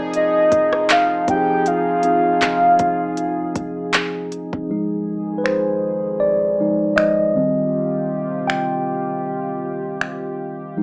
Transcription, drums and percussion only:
0.14 closed hi-hat medium
0.52 kick loud
0.52 closed hi-hat medium
0.73 cross-stick loud
0.90 clap loud
0.90 closed hi-hat medium
1.28 kick loud
1.28 closed hi-hat medium
1.66 closed hi-hat medium
2.03 closed hi-hat medium
2.42 clap loud
2.42 closed hi-hat medium
2.79 kick loud
2.79 closed hi-hat medium
3.17 closed hi-hat medium
3.56 kick medium
3.56 closed hi-hat medium
3.94 clap loud
3.94 closed hi-hat medium
4.32 closed hi-hat medium
4.53 kick medium
5.46 finger snap medium
6.98 finger snap loud
8.50 finger snap medium
10.01 finger snap loud

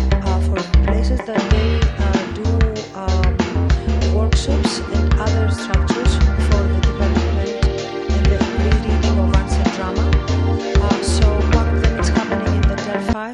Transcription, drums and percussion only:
0.12 kick medium
0.26 closed hi-hat medium
0.58 closed hi-hat medium
0.74 kick loud
1.38 snare medium
1.51 kick loud
1.51 crash medium
1.82 kick loud
1.82 closed hi-hat medium
1.99 snare soft
2.13 snare loud
2.13 closed hi-hat medium
2.44 closed hi-hat medium
2.61 kick medium
2.76 closed hi-hat medium
3.08 closed hi-hat medium
3.24 kick loud
3.39 snare loud
3.39 closed hi-hat medium
3.70 kick medium
3.70 closed hi-hat medium
3.87 snare soft
4.01 closed hi-hat medium
4.33 kick loud
4.33 closed hi-hat medium
4.49 snare soft
4.64 snare loud
4.64 closed hi-hat medium
4.94 closed hi-hat medium
5.11 kick medium
5.27 closed hi-hat medium
5.58 closed hi-hat medium
5.74 kick loud
5.90 snare loud
5.90 closed hi-hat medium
6.05 kick medium
6.05 snare soft
6.21 kick medium
6.21 closed hi-hat medium
6.39 snare soft
6.52 kick loud
6.52 closed hi-hat medium
6.83 kick loud
6.83 closed hi-hat medium
7.01 snare soft
7.15 snare loud
7.15 closed hi-hat medium
7.46 closed hi-hat medium
7.63 kick medium
7.78 closed hi-hat medium
8.10 closed hi-hat medium
8.25 kick loud
8.40 snare loud
8.40 closed hi-hat medium
8.58 snare soft
8.71 kick medium
8.71 closed hi-hat medium
8.89 snare soft
9.03 closed hi-hat loud
9.33 kick loud
9.33 closed hi-hat medium
9.51 snare soft
9.65 snare loud
9.65 closed hi-hat medium
9.96 closed hi-hat medium
10.13 kick medium
10.28 closed hi-hat medium
10.59 open hi-hat medium
10.75 kick loud
10.90 snare loud
10.90 closed hi-hat medium
11.09 snare soft
11.22 kick medium
11.22 closed hi-hat medium
11.39 snare soft
11.53 kick loud
11.53 closed hi-hat loud
11.84 kick loud
11.84 closed hi-hat medium
12.01 snare soft
12.15 snare loud
12.15 closed hi-hat medium
12.47 closed hi-hat medium
12.63 kick medium
12.78 closed hi-hat medium
13.10 closed hi-hat medium

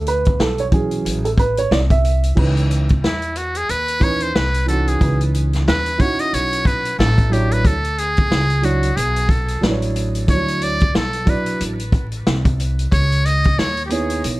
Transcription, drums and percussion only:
0.06 closed hi-hat medium
0.25 kick medium
0.25 closed hi-hat soft
0.40 snare loud
0.58 closed hi-hat soft
0.72 kick loud
0.72 closed hi-hat medium
0.91 closed hi-hat medium
1.06 closed hi-hat loud
1.25 closed hi-hat medium
1.38 kick medium
1.38 closed hi-hat medium
1.57 closed hi-hat medium
1.72 snare loud
1.90 kick medium
1.90 closed hi-hat medium
2.05 closed hi-hat medium
2.23 closed hi-hat medium
2.37 kick loud
2.37 crash loud
2.57 closed hi-hat medium
2.71 closed hi-hat medium
2.89 kick medium
2.89 closed hi-hat soft
3.04 snare medium
3.22 closed hi-hat soft
3.36 closed hi-hat medium
3.55 closed hi-hat medium
3.69 closed hi-hat medium
3.88 closed hi-hat medium
4.01 kick medium
4.01 closed hi-hat medium
4.20 closed hi-hat medium
4.36 snare loud
4.54 closed hi-hat medium
4.68 closed hi-hat medium
4.88 closed hi-hat soft
5.01 kick loud
5.01 closed hi-hat medium
5.21 closed hi-hat medium
5.34 closed hi-hat medium
5.53 snare soft
5.53 closed hi-hat soft
5.68 snare loud
5.86 closed hi-hat soft
6.00 kick loud
6.00 closed hi-hat medium
6.19 closed hi-hat medium
6.34 closed hi-hat medium
6.53 closed hi-hat medium
6.65 kick medium
6.65 closed hi-hat medium
6.85 closed hi-hat medium
7.00 snare loud
7.18 kick loud
7.18 closed hi-hat medium
7.33 closed hi-hat medium
7.51 closed hi-hat soft
7.65 kick loud
7.65 closed hi-hat loud
7.84 closed hi-hat medium
7.98 closed hi-hat medium
8.17 kick loud
8.17 closed hi-hat soft
8.32 snare loud
8.50 closed hi-hat soft
8.63 closed hi-hat medium
8.83 closed hi-hat medium
8.97 closed hi-hat medium
9.16 closed hi-hat medium
9.29 kick loud
9.29 closed hi-hat medium
9.48 closed hi-hat medium
9.63 snare loud
9.82 closed hi-hat medium
9.96 closed hi-hat medium
10.15 closed hi-hat soft
10.28 kick loud
10.28 closed hi-hat medium
10.48 closed hi-hat medium
10.62 closed hi-hat medium
10.80 kick medium
10.80 closed hi-hat soft
10.95 snare loud
11.13 closed hi-hat soft
11.27 kick loud
11.27 closed hi-hat medium
11.46 closed hi-hat medium
11.61 closed hi-hat medium
11.80 closed hi-hat medium
11.92 kick loud
11.92 closed hi-hat medium
12.12 closed hi-hat medium
12.27 snare loud
12.45 kick medium
12.45 closed hi-hat medium
12.60 closed hi-hat medium
12.79 closed hi-hat soft
12.92 kick loud
12.92 closed hi-hat medium
13.12 closed hi-hat medium
13.26 closed hi-hat medium
13.44 kick loud
13.44 closed hi-hat soft
13.59 snare loud
13.77 closed hi-hat soft
13.90 closed hi-hat medium
14.10 closed hi-hat medium
14.24 closed hi-hat medium

